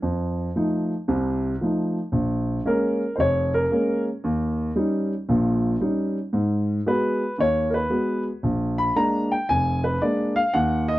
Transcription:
0, 0, Header, 1, 2, 480
1, 0, Start_track
1, 0, Tempo, 525394
1, 24, Time_signature, 4, 2, 24, 8
1, 10034, End_track
2, 0, Start_track
2, 0, Title_t, "Grand piano"
2, 0, Program_c, 0, 0
2, 22, Note_on_c, 0, 41, 65
2, 439, Note_off_c, 0, 41, 0
2, 507, Note_on_c, 0, 57, 47
2, 510, Note_on_c, 0, 53, 52
2, 517, Note_on_c, 0, 63, 58
2, 840, Note_off_c, 0, 57, 0
2, 842, Note_off_c, 0, 53, 0
2, 845, Note_off_c, 0, 63, 0
2, 987, Note_on_c, 0, 36, 64
2, 987, Note_on_c, 0, 48, 64
2, 1401, Note_off_c, 0, 36, 0
2, 1401, Note_off_c, 0, 48, 0
2, 1472, Note_on_c, 0, 53, 53
2, 1480, Note_on_c, 0, 57, 44
2, 1490, Note_on_c, 0, 63, 54
2, 1802, Note_off_c, 0, 53, 0
2, 1806, Note_off_c, 0, 57, 0
2, 1811, Note_off_c, 0, 63, 0
2, 1938, Note_on_c, 0, 34, 69
2, 2356, Note_off_c, 0, 34, 0
2, 2424, Note_on_c, 0, 56, 50
2, 2424, Note_on_c, 0, 58, 48
2, 2428, Note_on_c, 0, 61, 60
2, 2441, Note_on_c, 0, 70, 77
2, 2758, Note_off_c, 0, 56, 0
2, 2758, Note_off_c, 0, 58, 0
2, 2760, Note_off_c, 0, 61, 0
2, 2878, Note_off_c, 0, 70, 0
2, 2883, Note_on_c, 0, 72, 64
2, 2904, Note_on_c, 0, 29, 72
2, 2917, Note_off_c, 0, 72, 0
2, 2923, Note_on_c, 0, 73, 96
2, 3222, Note_off_c, 0, 73, 0
2, 3237, Note_on_c, 0, 70, 82
2, 3318, Note_off_c, 0, 29, 0
2, 3385, Note_on_c, 0, 56, 49
2, 3389, Note_on_c, 0, 58, 49
2, 3396, Note_on_c, 0, 61, 58
2, 3675, Note_off_c, 0, 70, 0
2, 3718, Note_off_c, 0, 56, 0
2, 3720, Note_off_c, 0, 58, 0
2, 3723, Note_off_c, 0, 61, 0
2, 3873, Note_on_c, 0, 39, 69
2, 4283, Note_off_c, 0, 39, 0
2, 4346, Note_on_c, 0, 55, 53
2, 4348, Note_on_c, 0, 61, 52
2, 4351, Note_on_c, 0, 63, 59
2, 4678, Note_off_c, 0, 55, 0
2, 4679, Note_off_c, 0, 61, 0
2, 4681, Note_off_c, 0, 63, 0
2, 4830, Note_on_c, 0, 46, 67
2, 4831, Note_on_c, 0, 34, 64
2, 5242, Note_off_c, 0, 34, 0
2, 5242, Note_off_c, 0, 46, 0
2, 5305, Note_on_c, 0, 55, 49
2, 5309, Note_on_c, 0, 61, 43
2, 5310, Note_on_c, 0, 63, 54
2, 5638, Note_off_c, 0, 55, 0
2, 5639, Note_off_c, 0, 61, 0
2, 5640, Note_off_c, 0, 63, 0
2, 5782, Note_on_c, 0, 44, 69
2, 6197, Note_off_c, 0, 44, 0
2, 6270, Note_on_c, 0, 56, 52
2, 6271, Note_on_c, 0, 59, 52
2, 6273, Note_on_c, 0, 66, 59
2, 6282, Note_on_c, 0, 71, 78
2, 6600, Note_off_c, 0, 56, 0
2, 6601, Note_off_c, 0, 59, 0
2, 6602, Note_off_c, 0, 66, 0
2, 6718, Note_off_c, 0, 71, 0
2, 6743, Note_on_c, 0, 39, 62
2, 6765, Note_on_c, 0, 73, 95
2, 7037, Note_on_c, 0, 70, 56
2, 7057, Note_off_c, 0, 70, 0
2, 7062, Note_off_c, 0, 73, 0
2, 7072, Note_on_c, 0, 71, 81
2, 7158, Note_off_c, 0, 39, 0
2, 7216, Note_on_c, 0, 56, 45
2, 7221, Note_on_c, 0, 59, 50
2, 7221, Note_on_c, 0, 66, 51
2, 7512, Note_off_c, 0, 71, 0
2, 7553, Note_off_c, 0, 56, 0
2, 7556, Note_off_c, 0, 59, 0
2, 7556, Note_off_c, 0, 66, 0
2, 7704, Note_on_c, 0, 34, 68
2, 8024, Note_on_c, 0, 83, 92
2, 8118, Note_off_c, 0, 34, 0
2, 8178, Note_off_c, 0, 83, 0
2, 8181, Note_on_c, 0, 56, 52
2, 8182, Note_on_c, 0, 58, 51
2, 8190, Note_on_c, 0, 62, 58
2, 8191, Note_on_c, 0, 82, 91
2, 8495, Note_off_c, 0, 82, 0
2, 8511, Note_on_c, 0, 79, 80
2, 8516, Note_off_c, 0, 56, 0
2, 8516, Note_off_c, 0, 58, 0
2, 8520, Note_off_c, 0, 62, 0
2, 8661, Note_off_c, 0, 79, 0
2, 8671, Note_on_c, 0, 80, 100
2, 8677, Note_on_c, 0, 29, 70
2, 8976, Note_off_c, 0, 80, 0
2, 8989, Note_on_c, 0, 71, 73
2, 9086, Note_off_c, 0, 29, 0
2, 9141, Note_off_c, 0, 71, 0
2, 9151, Note_on_c, 0, 56, 51
2, 9152, Note_on_c, 0, 74, 80
2, 9154, Note_on_c, 0, 58, 45
2, 9158, Note_on_c, 0, 62, 53
2, 9456, Note_off_c, 0, 74, 0
2, 9463, Note_on_c, 0, 77, 94
2, 9481, Note_off_c, 0, 56, 0
2, 9483, Note_off_c, 0, 58, 0
2, 9485, Note_off_c, 0, 62, 0
2, 9618, Note_off_c, 0, 77, 0
2, 9625, Note_on_c, 0, 78, 91
2, 9628, Note_on_c, 0, 39, 75
2, 9933, Note_off_c, 0, 78, 0
2, 9943, Note_on_c, 0, 75, 99
2, 10034, Note_off_c, 0, 39, 0
2, 10034, Note_off_c, 0, 75, 0
2, 10034, End_track
0, 0, End_of_file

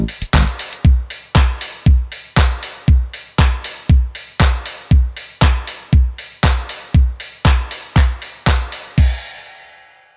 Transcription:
0, 0, Header, 1, 4, 480
1, 0, Start_track
1, 0, Tempo, 508475
1, 796, Time_signature, 4, 2, 24, 8
1, 9600, End_track
2, 0, Start_track
2, 0, Title_t, "Slap bass"
2, 0, Program_c, 0, 36
2, 318, Note_on_c, 0, 31, 81
2, 406, Note_off_c, 0, 31, 0
2, 9600, End_track
3, 0, Start_track
3, 0, Title_t, "Muted slap bass strokes"
3, 204, Note_on_c, 9, 29, 42
3, 299, Note_off_c, 9, 29, 0
3, 9600, End_track
4, 0, Start_track
4, 0, Title_t, "Drums"
4, 79, Note_on_c, 9, 46, 99
4, 174, Note_off_c, 9, 46, 0
4, 205, Note_on_c, 9, 42, 48
4, 299, Note_off_c, 9, 42, 0
4, 319, Note_on_c, 9, 36, 109
4, 320, Note_on_c, 9, 42, 46
4, 323, Note_on_c, 9, 39, 112
4, 413, Note_off_c, 9, 36, 0
4, 415, Note_off_c, 9, 42, 0
4, 417, Note_off_c, 9, 39, 0
4, 446, Note_on_c, 9, 42, 23
4, 541, Note_off_c, 9, 42, 0
4, 560, Note_on_c, 9, 46, 99
4, 654, Note_off_c, 9, 46, 0
4, 686, Note_on_c, 9, 42, 47
4, 780, Note_off_c, 9, 42, 0
4, 799, Note_on_c, 9, 36, 111
4, 894, Note_off_c, 9, 36, 0
4, 1041, Note_on_c, 9, 46, 101
4, 1136, Note_off_c, 9, 46, 0
4, 1279, Note_on_c, 9, 36, 112
4, 1282, Note_on_c, 9, 39, 105
4, 1374, Note_off_c, 9, 36, 0
4, 1376, Note_off_c, 9, 39, 0
4, 1520, Note_on_c, 9, 46, 101
4, 1615, Note_off_c, 9, 46, 0
4, 1759, Note_on_c, 9, 36, 114
4, 1854, Note_off_c, 9, 36, 0
4, 1999, Note_on_c, 9, 46, 96
4, 2093, Note_off_c, 9, 46, 0
4, 2239, Note_on_c, 9, 36, 107
4, 2242, Note_on_c, 9, 39, 108
4, 2333, Note_off_c, 9, 36, 0
4, 2336, Note_off_c, 9, 39, 0
4, 2480, Note_on_c, 9, 46, 94
4, 2575, Note_off_c, 9, 46, 0
4, 2719, Note_on_c, 9, 36, 102
4, 2813, Note_off_c, 9, 36, 0
4, 2960, Note_on_c, 9, 46, 96
4, 3054, Note_off_c, 9, 46, 0
4, 3198, Note_on_c, 9, 36, 106
4, 3204, Note_on_c, 9, 39, 104
4, 3293, Note_off_c, 9, 36, 0
4, 3298, Note_off_c, 9, 39, 0
4, 3440, Note_on_c, 9, 46, 94
4, 3534, Note_off_c, 9, 46, 0
4, 3677, Note_on_c, 9, 36, 104
4, 3772, Note_off_c, 9, 36, 0
4, 3917, Note_on_c, 9, 46, 89
4, 4012, Note_off_c, 9, 46, 0
4, 4157, Note_on_c, 9, 36, 101
4, 4160, Note_on_c, 9, 39, 104
4, 4251, Note_off_c, 9, 36, 0
4, 4254, Note_off_c, 9, 39, 0
4, 4395, Note_on_c, 9, 46, 90
4, 4490, Note_off_c, 9, 46, 0
4, 4637, Note_on_c, 9, 36, 102
4, 4731, Note_off_c, 9, 36, 0
4, 4876, Note_on_c, 9, 46, 94
4, 4971, Note_off_c, 9, 46, 0
4, 5116, Note_on_c, 9, 36, 104
4, 5118, Note_on_c, 9, 39, 106
4, 5211, Note_off_c, 9, 36, 0
4, 5212, Note_off_c, 9, 39, 0
4, 5357, Note_on_c, 9, 46, 92
4, 5451, Note_off_c, 9, 46, 0
4, 5596, Note_on_c, 9, 36, 103
4, 5690, Note_off_c, 9, 36, 0
4, 5838, Note_on_c, 9, 46, 86
4, 5932, Note_off_c, 9, 46, 0
4, 6076, Note_on_c, 9, 36, 101
4, 6079, Note_on_c, 9, 39, 109
4, 6170, Note_off_c, 9, 36, 0
4, 6174, Note_off_c, 9, 39, 0
4, 6318, Note_on_c, 9, 46, 85
4, 6412, Note_off_c, 9, 46, 0
4, 6556, Note_on_c, 9, 36, 103
4, 6651, Note_off_c, 9, 36, 0
4, 6796, Note_on_c, 9, 46, 96
4, 6890, Note_off_c, 9, 46, 0
4, 7036, Note_on_c, 9, 36, 106
4, 7040, Note_on_c, 9, 39, 110
4, 7130, Note_off_c, 9, 36, 0
4, 7135, Note_off_c, 9, 39, 0
4, 7278, Note_on_c, 9, 46, 91
4, 7373, Note_off_c, 9, 46, 0
4, 7516, Note_on_c, 9, 36, 104
4, 7522, Note_on_c, 9, 39, 57
4, 7611, Note_off_c, 9, 36, 0
4, 7616, Note_off_c, 9, 39, 0
4, 7758, Note_on_c, 9, 46, 89
4, 7852, Note_off_c, 9, 46, 0
4, 7995, Note_on_c, 9, 36, 102
4, 7999, Note_on_c, 9, 39, 108
4, 8090, Note_off_c, 9, 36, 0
4, 8093, Note_off_c, 9, 39, 0
4, 8234, Note_on_c, 9, 46, 87
4, 8328, Note_off_c, 9, 46, 0
4, 8474, Note_on_c, 9, 49, 77
4, 8476, Note_on_c, 9, 36, 101
4, 8569, Note_off_c, 9, 49, 0
4, 8570, Note_off_c, 9, 36, 0
4, 9600, End_track
0, 0, End_of_file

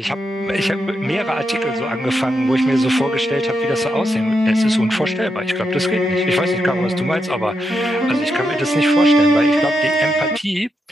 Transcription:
0, 0, Header, 1, 2, 480
1, 0, Start_track
1, 0, Tempo, 1020408
1, 22, Time_signature, 4, 2, 24, 8
1, 500, Tempo, 952381
1, 1460, Tempo, 978793
1, 2420, Tempo, 941915
1, 3380, Tempo, 917431
1, 4820, Tempo, 1041667
1, 5196, End_track
2, 0, Start_track
2, 0, Title_t, "Cello"
2, 0, Program_c, 0, 42
2, 25, Note_on_c, 0, 55, 61
2, 482, Note_off_c, 0, 55, 0
2, 496, Note_on_c, 0, 58, 64
2, 976, Note_on_c, 0, 60, 64
2, 979, Note_off_c, 0, 58, 0
2, 1448, Note_off_c, 0, 60, 0
2, 1465, Note_on_c, 0, 58, 62
2, 1944, Note_off_c, 0, 58, 0
2, 1950, Note_on_c, 0, 57, 67
2, 2424, Note_on_c, 0, 54, 67
2, 2425, Note_off_c, 0, 57, 0
2, 3848, Note_on_c, 0, 58, 70
2, 3859, Note_off_c, 0, 54, 0
2, 3994, Note_off_c, 0, 58, 0
2, 4008, Note_on_c, 0, 60, 62
2, 4066, Note_on_c, 0, 62, 52
2, 4071, Note_off_c, 0, 60, 0
2, 4116, Note_off_c, 0, 62, 0
2, 4118, Note_on_c, 0, 63, 55
2, 4156, Note_off_c, 0, 63, 0
2, 4169, Note_on_c, 0, 65, 58
2, 4198, Note_off_c, 0, 65, 0
2, 4206, Note_on_c, 0, 67, 60
2, 4237, Note_on_c, 0, 65, 63
2, 4238, Note_off_c, 0, 67, 0
2, 4278, Note_on_c, 0, 63, 58
2, 4280, Note_off_c, 0, 65, 0
2, 4328, Note_on_c, 0, 62, 85
2, 4329, Note_off_c, 0, 63, 0
2, 4811, Note_off_c, 0, 62, 0
2, 4823, Note_on_c, 0, 63, 76
2, 5177, Note_on_c, 0, 58, 65
2, 5181, Note_off_c, 0, 63, 0
2, 5196, Note_off_c, 0, 58, 0
2, 5196, End_track
0, 0, End_of_file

